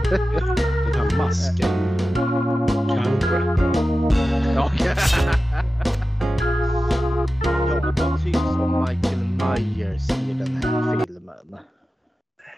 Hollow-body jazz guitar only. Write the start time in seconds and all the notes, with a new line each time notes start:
1.62 F3 A3 D#4 F#4
3.04 F3 G#3 C#4
3.57 F3 G#3 C#4
5.17 F3 G#3 C#4
6.21 F3 G#3 C#4
7.44 F3 G#3 C#4
9.39 F3 G#3 C#4
10.99 D#3 A#3 C#4 F#4